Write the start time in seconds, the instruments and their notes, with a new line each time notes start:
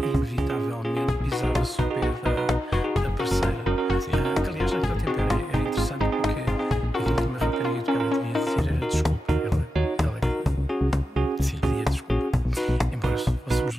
0.03 tine electric piano C#4 F4 G#4
0.14 fm bass C#2, cajon bass
0.38 fm bass C#2, tine electric piano C#4 F4 G#4, cajon bass
0.50 tine electric piano C#4 F4 G#4
0.85 tine electric piano C#4 F4 G#4
0.97 tine electric piano C#4 F4 G#4
1.08 fm bass B1, synth arpeggio sound G#4, cajon bass
1.20 fm bass B1
1.32 tine electric piano D#4 F#4 B4, synth arpeggio sound F#4, cajon slap
1.43 fm bass B1, tine electric piano D#4 F#4 G#4, cajon slap
1.55 fm bass B1, synth arpeggio sound F4, cajon slap
1.79 fm bass B1, tine electric piano D#4 F#4 B4, synth arpeggio sound D#4, cajon bass
1.90 tine electric piano D#4 F#4 G#4, cajon slap
2.02 fm bass B1, synth arpeggio sound F#4, cajon slap
2.25 fm bass B1, tine electric piano D#4 F#4 B4, synth arpeggio sound D#4, cajon slap
2.37 tine electric piano D#4 F#4 B4, cajon slap
2.49 fm bass B1, synth arpeggio sound D#4, cajon slap
2.72 fm bass F1, tine electric piano D#4 F#4 B4, synth arpeggio sound F#4, cajon bass
2.84 tine electric piano D#4 F#4 G#4
2.96 fm bass F#1, synth arpeggio sound G#4, cajon bass
3.08 fm bass F#1
3.19 tine electric piano C#4 F#4 A#4, synth arpeggio sound F#4, cajon slap
3.31 fm bass F#1, tine electric piano C#4 F#4 A#4, cajon slap
3.43 fm bass F#1, synth arpeggio sound F4, cajon slap
3.66 fm bass F#1, tine electric piano C#4 F#4 A#4, synth arpeggio sound D#4, cajon slap
3.78 tine electric piano C#4 F#4 A#4, cajon slap
3.90 fm bass F#1, synth arpeggio sound F#4, cajon slap
4.13 fm bass F#1, tine electric piano C#4 F#4 A#4, synth arpeggio sound D#4, cajon bass
4.25 tine electric piano C#4 F#4 A#4
4.36 fm bass F#1, synth arpeggio sound D#4, cajon slap
4.60 fm bass F#1, tine electric piano C#4 F#4 A#4, synth arpeggio sound F4, cajon slap
4.72 tine electric piano C#4 F#4 A#4, cajon slap
4.83 fm bass G#1, synth arpeggio sound G#4, cajon bass
4.95 fm bass G#1
5.07 tine electric piano C4 D#4 G#4, synth arpeggio sound F#4, cajon slap
5.19 fm bass G#1, tine electric piano C4 D#4 G#4, cajon slap
5.30 fm bass G#1, synth arpeggio sound F4, cajon slap
5.54 fm bass G#1, tine electric piano C4 D#4 G#4, synth arpeggio sound D#4, cajon bass
5.66 tine electric piano C4 D#4 G#4
5.77 fm bass G#1, synth arpeggio sound F4, cajon slap
6.01 fm bass G#1, tine electric piano C4 D#4 G#4, synth arpeggio sound D#4, cajon slap
6.12 tine electric piano C4 D#4 G#4, cajon slap
6.24 fm bass G#1, synth arpeggio sound D#4, cajon slap
6.47 fm bass G#1, tine electric piano C4 D#4 G#4, synth arpeggio sound F4, cajon bass
6.59 tine electric piano C4 D#4 G#4
6.71 fm bass A#1, synth arpeggio sound G#4, cajon bass
6.83 fm bass A#1
6.94 tine electric piano C#4 F4 A#4, synth arpeggio sound F#4, cajon slap
7.06 fm bass A#1, tine electric piano C#4 F4 A#4, cajon slap
7.18 fm bass A#1, synth arpeggio sound F4, cajon slap
7.41 fm bass A#1, tine electric piano C#4 F4 A#4, synth arpeggio sound D#4, cajon slap
7.53 tine electric piano C#4 F4 A#4, cajon slap
7.65 synth arpeggio sound F4
7.88 tine electric piano C#4 F4 A#4, synth arpeggio sound C#4
8.00 tine electric piano C#4 F4 A#4
8.12 synth arpeggio sound C#4
8.35 tine electric piano C#4 F4 A#4, synth arpeggio sound D#4
8.47 tine electric piano C#4 F4 A#4
8.58 fm bass D#2, cajon bass
8.70 fm bass D#2
8.82 tine electric piano D#4 F#4 A#4, cajon slap
8.94 fm bass D#2
9.05 fm bass D#2, cajon slap
9.29 fm bass D#2, tine electric piano D#4 F#4 A#4, cajon bass
9.52 fm bass D#2, cajon bass
9.76 fm bass D#2, tine electric piano D#4 F#4 C#5, cajon slap
9.99 fm bass D#2, cajon slap
10.22 fm bass B1, tine electric piano D#4 F#4 A#4, cajon bass
10.46 fm bass C#2, cajon bass
10.58 fm bass C#2
10.69 tine electric piano C#4 F#4 G#4, cajon slap
10.81 fm bass C#2
10.93 fm bass C#2, cajon slap
11.16 fm bass C#2, tine electric piano C#4 F#4 G#4, cajon slap
11.40 fm bass C#2, cajon slap
11.63 fm bass C#2, tine electric piano C#4 F#4 G#4, cajon bass
11.87 fm bass C#2, cajon slap
12.10 fm bass A#1, tine electric piano C#4 F#4 G#4, cajon slap
12.34 fm bass B1, cajon bass
12.45 fm bass B1
12.57 tine electric piano D#4 F#4 B4, cajon slap
12.69 fm bass B1
12.80 fm bass B1, cajon slap
13.04 fm bass B1, tine electric piano D#4 F#4 B4, cajon bass
13.27 fm bass B1, cajon bass
13.51 fm bass B1, tine electric piano D#4 F#4 B4, cajon slap